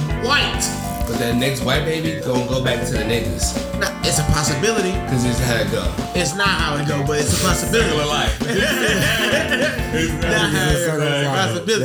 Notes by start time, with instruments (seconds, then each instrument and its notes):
Already playing: horn section B3 D4 F4 B4
0.09 slap bass G1, clean electric guitar B3 F4 A4, kick, closed hi-hat
0.23 slap bass F1, open hi-hat, high conga
0.39 slap bass F#1, clean electric guitar B3 F4 A4, closed hi-hat
0.52 slap bass G1, tine electric piano F3 A3 B3 G5, clean electric guitar B3 F4 A4, kick, closed hi-hat, muted conga
0.72 snare, closed hi-hat
0.84 tine electric piano F5, closed hi-hat
1.00 tine electric piano D5, kick, closed hi-hat
1.13 tine electric piano F5, muted slap bass stroke, snare, clap, high conga
1.31 slap bass B1, closed hi-hat
1.44 tine electric piano D5, closed hi-hat
1.61 slap bass B1, tine electric piano C#5, closed hi-hat, low conga
1.74 slap bass G1, clean electric guitar B3 F4 A4, tine electric piano B4, kick, closed hi-hat, muted conga
1.92 snare, closed hi-hat
2.04 slap bass G2, tine electric piano C#5, closed hi-hat, muted conga, low conga
2.21 tine electric piano B4, closed hi-hat
2.34 tine electric piano C#5, snare, clap, high conga
2.52 slap bass G1, closed hi-hat
2.65 slap bass F1, clean electric guitar B3 F4 A4, tine electric piano D5, open hi-hat, high conga
2.81 slap bass F#1, tine electric piano B4, closed hi-hat
2.94 slap bass G1, tine electric piano F3 A3 B3 C#5, horn section A3 D4 F4 A4, clean electric guitar B3 F4 A4, kick, closed hi-hat, muted conga
3.13 snare, closed hi-hat
3.25 tine electric piano D5, closed hi-hat, muted conga
3.42 tine electric piano F5, kick, closed hi-hat
3.55 tine electric piano C#5, muted slap bass stroke, snare, clap, high conga
3.73 slap bass B1, closed hi-hat
3.86 tine electric piano F3 A3 B3 D5, closed hi-hat
4.03 slap bass B1, tine electric piano F5, closed hi-hat, low conga
4.16 slap bass G1, tine electric piano G5, closed hi-hat, muted conga
4.34 snare, closed hi-hat
4.47 slap bass G2, clean electric guitar B3 F4 A4, tine electric piano D5, closed hi-hat, muted conga
4.64 tine electric piano F5, closed hi-hat
4.77 snare, clap, high conga
4.94 slap bass G1, clean electric guitar B3 F4 A4, kick, closed hi-hat
5.08 slap bass F1, tine electric piano G5, open hi-hat, high conga
5.24 slap bass F#1, clean electric guitar B3 F4 A4, tine electric piano D5, closed hi-hat
5.37 slap bass G1, tine electric piano F3 A3 B3, clean electric guitar B3 F4 A4, kick, closed hi-hat, muted conga
5.55 closed hi-hat
5.67 closed hi-hat
5.85 kick, closed hi-hat
5.98 tine electric piano F5, muted slap bass stroke, snare, clap, high conga
6.15 slap bass B1, closed hi-hat
6.20 tine electric piano G5
6.29 closed hi-hat
6.40 tine electric piano A#5
6.45 slap bass B1, closed hi-hat, low conga
6.58 slap bass G1, tine electric piano F3 A3 B3 B5, clean electric guitar B3 F4 A4, kick, closed hi-hat, muted conga
6.76 tine electric piano G5, closed hi-hat
6.89 slap bass G2, closed hi-hat, muted conga, low conga
7.00 tine electric piano F5
7.05 slap bass G1, closed hi-hat
7.19 tine electric piano D5, snare, clap, high conga
7.36 slap bass G2, closed hi-hat
7.41 tine electric piano D5
7.49 clean electric guitar B3 F4 A4, kick, closed hi-hat, high conga
7.66 slap bass F#1, closed hi-hat
7.80 slap bass G1, tine electric piano G2 D3, clean electric guitar B3 F4 A4, kick, crash, muted conga
7.97 tine electric piano B3 F4, snare, closed hi-hat
8.09 tine electric piano A3 B3 F4, closed hi-hat, muted conga
8.28 kick, closed hi-hat
8.41 muted slap bass stroke, snare, clap, high conga
8.58 slap bass B1, closed hi-hat
8.71 tine electric piano A3 B3 F4, closed hi-hat
8.88 slap bass B1, closed hi-hat, low conga
9.01 slap bass G1, closed hi-hat, muted conga
9.18 tine electric piano A3 B3 F4, snare, closed hi-hat
9.31 slap bass G2, tine electric piano G2 D3, clean electric guitar B3 F4 A4, closed hi-hat, muted conga
9.49 tine electric piano A3 B3 F4, closed hi-hat
9.62 tine electric piano G2 D3, snare, clap, high conga
9.78 slap bass G1, clean electric guitar B3 F4 A4, kick, closed hi-hat
9.92 slap bass F1, tine electric piano A3 B3 F4, open hi-hat, high conga
10.08 slap bass F#1, clean electric guitar B3 F4 A4, closed hi-hat
10.22 slap bass G1, tine electric piano G2 D3, clean electric guitar B3 F4 A4, kick, closed hi-hat, muted conga
10.39 tine electric piano B3 F4, closed hi-hat
10.51 tine electric piano A3 B3 F4, closed hi-hat
10.70 kick, closed hi-hat